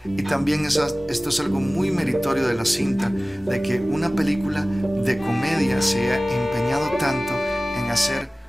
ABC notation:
X:1
M:4/4
L:1/8
Q:1/4=88
K:Gm
V:1 name="Violin"
z8 | z6 z G | B4 d3 d |]
V:2 name="Felt piano"
G,, D, [Bd] F G,, D, [Bd] F | C,, G,, [Gd] E C,, G,, [Gd] E | G,,4 [FGd]4 |]
V:3 name="Cello"
z8 | z8 | D8 |]